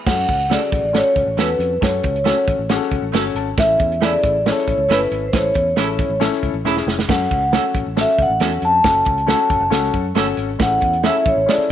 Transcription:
0.06 F#2 C#4 F#4 A4 F#5, kick, snare, crash
0.28 C#2, kick, closed hi-hat
0.40 closed hi-hat
0.50 C#3 A3 C#4 F#4 A4 D5, snare, closed hi-hat
0.72 A1, kick, closed hi-hat
0.83 A1
0.93 C#4 F#4 A4 C#5, snare, closed hi-hat
1.16 C#2, kick, closed hi-hat
1.26 A1
1.37 E2 A3 C#4 F#4 A4 B4, snare, closed hi-hat
1.59 F2, closed hi-hat
1.81 F#2 C#4 F#4 A4 C#5, kick, snare, closed hi-hat
2.03 C#2, kick, closed hi-hat
2.16 closed hi-hat
2.24 A3 C#4 F#4 A4, snare, closed hi-hat
2.48 A1, kick, closed hi-hat
2.59 A1
2.69 C#4 F#4 G#4, snare, closed hi-hat
2.76 A4
2.82 snare
2.91 C#2, kick, closed hi-hat
3.02 A1
3.12 G1 A3 C#4 F#4 A4 F#5, snare, closed hi-hat
3.25 closed hi-hat
3.35 G#1 A5, closed hi-hat
3.58 A1 C#4 E4 A4 E5, kick, snare, closed hi-hat
3.79 E2, kick, closed hi-hat
3.92 closed hi-hat
4.01 C#3 A3 C#4 E4 A4 D5, snare, closed hi-hat
4.24 A1, kick, closed hi-hat
4.46 C#4 E4 G#4 C#5, snare, closed hi-hat
4.52 A4
4.58 snare
4.67 A1, kick, closed hi-hat
4.77 C#2
4.88 G1 A3 C#4 E4 A4, snare, closed hi-hat
4.93 B4
5.11 G#1, closed hi-hat
5.28 C5
5.33 A1 C#4 E4 A4 C#5, kick, snare, closed hi-hat
5.54 E2, kick, closed hi-hat
5.76 A1 A3 C#4 E4 G#4 A4, snare, closed hi-hat
5.84 A4
5.99 kick, closed hi-hat
6.10 A1
6.20 C#4 E4 A4, snare, closed hi-hat
6.33 snare
6.43 C#2, kick, closed hi-hat
6.54 A1
6.64 E1 A3 C#4 E4 G#4 A4, snare
6.77 snare
6.87 F1, snare
6.99 snare
7.08 F#2 C#4 F#4 A4 F#5, kick, snare, splash
7.31 C#2, kick, closed hi-hat
7.52 A3 C#4 F#4 A4, snare, closed hi-hat
7.74 A1, kick, closed hi-hat
7.86 A1
7.96 C#4 F#4 A4, snare, closed hi-hat
8.01 E5
8.08 snare
8.18 C#2, kick, closed hi-hat
8.22 F#5
8.30 A1
8.40 E2 A3 C#4 F#4 A4, snare, closed hi-hat
8.51 closed hi-hat
8.62 F2 A5, closed hi-hat
8.84 F#1 C#4 F#4 A4, kick, snare, closed hi-hat
9.05 C#2, kick, closed hi-hat
9.18 closed hi-hat
9.27 A3 C#4 F#4 A4, snare, closed hi-hat
9.50 F#1, kick, closed hi-hat
9.60 F#1
9.70 C#2 C#4 F#4 A4, snare, closed hi-hat
9.83 snare
9.93 F#2, kick, closed hi-hat
10.15 G1 A3 C#4 F#4 A4, snare, closed hi-hat
10.27 closed hi-hat
10.37 G#1, closed hi-hat
10.59 A1 C#4 E4 G#4 F#5, kick, snare, closed hi-hat
10.65 A4
10.81 E2, kick, closed hi-hat
10.93 closed hi-hat
11.03 A3 C#4 E4 G#4 A4 E5, snare, closed hi-hat
11.09 A4
11.26 A1 C#5, kick, closed hi-hat
11.36 A1
11.46 C#4 E4 G#4 D5, snare, closed hi-hat
11.53 A4
11.58 muted fingered electric bass stroke, snare

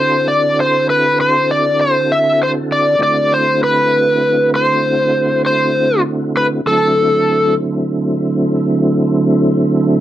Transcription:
Already playing: D3 C4 E4 F#4 A4 C5
0.28 D5
0.60 C5
0.90 B4
1.21 C5
1.51 D5
1.81 C5
2.12 E5
2.43 C5
2.72 D5
2.99 D3 A3 C4 E4 F#4
3.03 D5
3.34 C5
3.64 B4
4.56 C5
5.46 C5
6.37 B4
6.65 D3 F#3 A3 C4 E4 A4

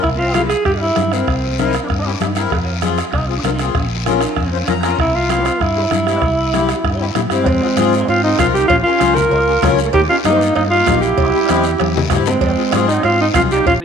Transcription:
0.03 C2 E4, bombo low, bombo rim, high conga, long guiro
0.18 F4
0.34 C4 E4 F4 G4, bombo rim, high conga, short guiro
0.49 G#4, bombo rim, short guiro
0.65 G2 G4, bombo low, bombo rim, high conga, long guiro
0.81 C4 E4 G4
0.96 G2 C4 E4 G4, bombo rim, high conga, short guiro
1.12 C4 E4 A#4, bombo rim, short guiro
1.28 C2, bombo low, bombo rim, high conga, long guiro
1.58 C4 E4 A#4, bombo rim, high conga, short guiro
1.73 bombo rim, short guiro
1.88 G2, bombo low, bombo rim, high conga, long guiro
2.06 C4 E4 G4
2.20 G2 C4 E4 G4, bombo rim, high conga, short guiro
2.35 C4 E4 A#4, bombo rim, short guiro
2.50 F2, bombo low, bombo rim, high conga, long guiro
2.81 C4 F4 G#4, bombo rim, high conga, short guiro
2.98 bombo rim, short guiro
3.13 C2, bombo low, bombo rim, high conga, long guiro
3.29 C4 F4 G#4
3.44 C2 C4 F4 A#4, bombo rim, high conga, short guiro
3.59 C4 F4 G#4, bombo rim, short guiro
3.75 A#1, bombo low, bombo rim, high conga, long guiro
4.06 C#4 F4 A#4, bombo rim, high conga, short guiro
4.21 bombo rim, short guiro
4.37 F2, bombo low, bombo rim, high conga, long guiro
4.52 C#4 F4 C5
4.67 F2 C#4 F4 A#4 A#5, bombo rim, high conga, short guiro
4.83 C#4 F4 A#4, bombo rim, short guiro
4.99 C2 E4, bombo low, bombo rim, high conga, long guiro
5.15 F4
5.29 C4 E4 F4 G4, bombo rim, high conga, short guiro
5.45 bombo rim, short guiro
5.60 G2 E4, bombo low, bombo rim, high conga, long guiro
5.75 C4 E4 G4
5.91 G2 C4 E4 A#4, bombo rim, high conga, short guiro
6.06 C4 E4 G4, bombo rim, short guiro
6.22 C2, bombo low, bombo rim, high conga, long guiro
6.53 C4 E4 G4, bombo rim, high conga, short guiro
6.69 bombo rim, short guiro
6.84 G2, bombo low, bombo rim, high conga, long guiro
7.00 C4 E4 G4
7.15 A#2 C4 E4 G4, bombo rim, high conga, short guiro
7.30 G2 G#3 C4 E4 G4, bombo rim, short guiro
7.46 F2, bombo low, cowbell, high conga, long guiro
7.61 C4 F4 G#4
7.77 G#2 C4 F4 G#4, bombo rim, cowbell, high conga, short guiro
7.93 short guiro
8.08 G#2 C4 F4, cowbell, high conga, long guiro
8.24 C4 D#4 F4 A#4
8.38 C2 C4 F4 A#4, bombo low, bombo rim, cowbell, high conga, short guiro
8.54 D#4 G4, short guiro
8.68 A#1 C#4 F4, bombo low, cowbell, high conga, long guiro
8.83 C#4 F4 A#4
9.00 C#2 C#4 F4 C5, bombo rim, cowbell, high conga, short guiro
9.15 F4 A#4, low conga, short guiro
9.31 C#2, cowbell, high conga, long guiro
9.47 C#4 F4 G4
9.62 C#2 C#4 F4 C#5, bombo low, bombo rim, cowbell, high conga, low conga, low timbale, short guiro
9.79 short guiro
9.93 D#2 D#4 G4, bombo low, cowbell, high conga, long guiro
10.09 A#3 C#4 D#4 F4 G4
10.24 G2 A#3 D#4 G4, bombo rim, cowbell, high conga, short guiro
10.41 short guiro
10.55 G2 A#3 D#4, bombo rim, cowbell, high conga, long guiro
10.71 A#3 D#4 F4 G4
10.86 A#1 A#3 D#4 G4, bombo low, bombo rim, cowbell, high conga, low timbale, short guiro
11.01 E4 G4, short guiro
11.17 C2, bombo low, cowbell, high conga, long guiro
11.34 C4 E4 G4
11.49 E2 C4 E4 G4, bombo rim, cowbell, high conga, short guiro
11.64 short guiro
11.78 E2, bombo rim, cowbell, high conga, long guiro
11.95 C4 E4 G4, low conga
12.10 G2 C4 E4 G4, bombo low, bombo rim, cowbell, low conga, low timbale, short guiro
12.25 G#3 C4, low conga, short guiro
12.41 F2, bombo low, cowbell, high conga, long guiro
12.57 C4 F4 G#4
12.72 G#2 C4 F4 G#4, bombo rim, cowbell, high conga, short guiro
12.88 C4 D#4, short guiro
13.03 G#2 C4 F4, bombo rim, cowbell, high conga, long guiro
13.20 C4 D#4 F4 G#4
13.34 C2 C4 F4 G#4, bombo low, bombo rim, cowbell, high conga, low timbale, short guiro
13.51 D#4 G4, short guiro
13.66 A#1 C#4 F4, bombo low, cowbell, high conga, long guiro

